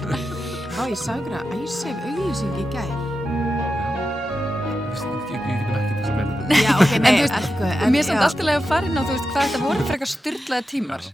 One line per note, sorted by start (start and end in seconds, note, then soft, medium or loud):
0.00 0.28 D#2 soft
0.00 0.28 D#2 medium
0.00 1.09 D#3 soft
0.00 0.32 F#4 soft
0.00 0.68 D#5 medium
0.16 2.18 B3 soft
0.34 0.49 B3 soft
0.34 0.44 B3 soft
0.34 0.89 F#4 soft
0.34 0.49 F#4 soft
0.34 0.43 F#4 soft
0.34 0.72 A#4 soft
0.34 0.42 B4 soft
0.53 1.09 F#5 soft
0.71 0.80 B3 soft
0.71 0.86 B3 soft
0.71 0.80 F#4 soft
0.71 0.86 F#4 soft
0.71 0.79 B4 soft
0.71 1.44 B4 soft
0.71 1.07 B4 medium
0.71 1.44 B4 soft
0.90 1.09 F#4 soft
1.07 1.38 F1 soft
1.07 1.38 F2 medium
1.07 3.25 F3 soft
1.07 1.80 A#4 medium
1.26 3.06 F4 soft
1.43 1.58 B3 soft
1.43 1.53 B3 soft
1.43 1.53 F4 soft
1.43 1.51 G#4 soft
1.43 1.58 G#4 soft
1.43 2.16 G#4 soft
1.43 1.98 B4 soft
1.63 2.19 G#5 soft
1.81 1.90 B3 soft
1.81 1.95 B3 soft
1.81 1.90 F4 soft
1.81 1.89 G#4 soft
1.81 1.95 G#4 soft
1.81 2.71 F5 soft
1.81 2.19 G#5 medium
1.99 2.18 B4 soft
2.17 2.47 C#2 medium
2.17 3.25 C#3 soft
2.17 2.53 A#4 soft
2.17 2.91 C#5 medium
2.35 3.40 A#3 soft
2.52 2.65 A#3 soft
2.52 2.60 A#3 soft
2.52 2.66 F4 soft
2.52 2.61 F4 soft
2.52 2.90 G#4 soft
2.52 2.89 A#4 soft
2.52 2.61 A#4 soft
2.72 3.26 F5 soft
2.89 3.01 A#3 soft
2.89 2.97 A#3 soft
2.89 2.97 F4 soft
2.89 3.02 F4 soft
2.89 3.24 A#4 medium
2.89 3.58 A#4 medium
2.89 3.58 A#4 soft
2.89 2.99 A#4 soft
3.07 3.25 F4 soft
3.24 3.53 D#2 medium
3.24 4.32 D#3 medium
3.24 3.98 G#5 medium
3.41 4.32 A#3 soft
3.58 3.72 A#3 soft
3.58 3.67 A#3 medium
3.58 3.67 F#4 soft
3.58 3.73 F#4 soft
3.58 3.66 A#4 soft
3.58 3.95 A#4 medium
3.58 4.65 C#5 medium
3.78 4.32 F#5 medium
3.95 4.03 A#3 medium
3.95 4.08 A#3 soft
3.95 4.03 F#4 medium
3.95 4.08 F#4 medium
3.95 4.32 A#4 soft
3.95 4.06 A#4 soft
3.95 4.31 F5 medium
4.14 4.32 F#4 soft
4.29 4.58 G#1 medium
4.29 5.33 G#2 medium
4.29 4.58 G#2 medium
4.29 5.03 D#5 medium
4.46 5.35 B3 soft
4.63 4.71 B3 medium
4.63 4.78 B3 medium
4.63 4.71 D#4 soft
4.63 4.77 D#4 soft
4.63 5.17 G#4 medium
4.63 4.73 G#4 soft
4.63 5.01 B4 medium
4.82 5.86 D#5 soft
5.00 5.08 B3 medium
5.00 5.14 B3 medium
5.00 5.08 D#4 medium
5.00 5.14 D#4 medium
5.00 5.09 G#4 soft
5.00 5.35 B4 soft
5.00 5.33 B4 medium
5.00 5.69 D#5 medium
5.18 5.67 G#4 soft
5.34 5.63 G#1 medium
5.34 6.07 G#2 medium
5.34 5.63 G#2 medium
5.34 6.05 G#5 loud
5.51 6.07 C4 soft
5.68 5.76 C4 medium
5.68 5.83 C4 soft
5.68 5.77 D#4 soft
5.68 5.82 D#4 soft
5.68 5.77 G#4 soft
5.68 6.06 C5 medium
5.87 6.43 D#5 soft
6.04 6.36 C#2 medium
6.04 6.36 C#3 medium
6.04 6.43 C#3 soft
6.04 6.14 B3 soft
6.04 6.19 B3 soft
6.04 6.13 D#4 soft
6.04 6.19 D#4 soft
6.04 6.14 G#4 soft
6.04 6.42 C#5 soft
6.04 6.41 F5 medium
6.24 6.43 D#4 soft
6.24 6.43 G#4 soft
6.39 6.72 F#1 soft
6.39 7.53 F#2 soft
6.39 6.48 F#2 soft
6.39 6.73 F#2 medium
6.39 8.45 A#4 soft
6.39 8.29 F#5 medium
6.49 6.56 F#2 soft
6.57 6.63 F#2 soft
6.57 7.71 A#3 soft
6.64 6.71 F#2 soft
6.73 6.80 F#2 soft
6.79 6.87 F#2 soft
6.79 7.50 A#3 soft
6.79 6.93 A#3 soft
6.79 6.93 C#4 soft
6.79 7.35 F#4 soft
6.79 6.87 F#4 soft
6.88 6.95 F#2 soft
6.97 7.03 F#2 soft
6.97 8.10 C#5 soft
7.05 7.11 F#2 soft
7.12 7.19 F#2 soft
7.17 7.27 F#2 soft
7.17 7.32 A#3 soft
7.17 7.31 C#4 soft
7.17 7.25 F#4 soft
7.17 8.29 A#4 soft
7.28 7.35 F#2 soft
7.36 7.42 F#2 soft
7.36 7.90 F#4 soft
7.43 7.50 F#2 soft
7.51 7.57 F#2 soft
7.51 8.68 F#2 soft
7.51 7.91 D#4 soft
7.55 7.86 F#1 soft
7.55 7.86 F#2 soft
7.55 7.64 F#2 soft
7.65 7.72 F#2 soft
7.73 7.81 F#2 soft
7.73 8.83 A#3 soft
7.82 7.89 F#2 soft
7.90 7.97 F#2 soft
7.90 8.06 A#3 soft
7.90 8.67 C#4 soft
7.90 8.06 C#4 soft
7.90 8.48 F#4 soft
7.90 8.00 F#4 soft
7.98 8.05 F#2 soft
8.06 8.13 F#2 soft
8.11 8.21 F#2 medium
8.11 8.68 C#5 soft
8.23 8.30 F#2 medium
8.30 8.38 F#2 medium
8.30 8.44 A#3 soft
8.30 8.44 C#4 soft
8.30 8.39 F#4 soft
8.30 8.69 F#4 soft
8.30 9.19 A#4 soft
8.30 8.64 F#5 medium
8.30 8.65 F#5 soft
8.39 8.45 F#2 medium
8.46 8.52 F#2 medium
8.46 9.00 F#4 soft
8.53 8.60 F#2 medium
8.66 8.96 D#2 medium
8.66 9.71 D#3 medium
8.66 9.17 D#3 medium
8.66 9.03 A#4 medium
8.66 9.41 A#4 medium
8.66 9.39 A#5 medium
8.66 9.38 A#5 medium
8.84 9.88 A#3 soft
9.01 9.11 F#3 soft
9.01 9.15 A#3 soft
9.01 9.11 A#3 soft
9.01 9.16 D#4 soft
9.01 9.11 D#4 soft
9.01 9.41 F#4 medium
9.01 9.94 F#4 soft
9.01 9.11 F#4 soft
9.20 9.54 A#4 soft
9.39 9.47 F#3 soft
9.39 9.51 A#3 soft
9.39 9.47 A#3 soft
9.39 9.47 D#4 soft
9.39 9.52 D#4 soft
9.39 9.47 F#4 soft
9.39 9.72 G#4 medium
9.39 9.94 F#5 soft
9.39 9.72 G#5 medium
9.39 9.73 G#5 medium
9.56 9.94 A#4 soft
9.72 9.94 D#2 medium
9.72 9.94 D#3 medium
9.72 9.94 F#4 medium
9.72 9.94 A#4 medium
9.72 9.94 F#5 medium
9.90 9.94 A#3 soft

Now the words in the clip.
Já, ég sá ykkur að æsef auglýsing í gær. Já, við, getum ekki tala meina þetta. Já, ok, nei, En þú veist, góð, Mér er samt já. alltaf að fara inn á, þú veist, hvað þetta voru frekar styrlaði tímar.